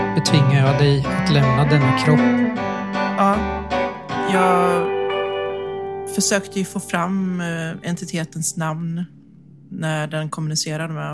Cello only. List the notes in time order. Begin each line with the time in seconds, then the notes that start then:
Already playing: G3
1.06 F#3
1.30 A3
1.68 D4
1.81 C4
2.05 B3
2.43 A3
2.57 G3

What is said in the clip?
betvingar jag dig att lämna denna kropp. ja. Jag försökte ju få fram eh, entitetens namn när den kommunicerade med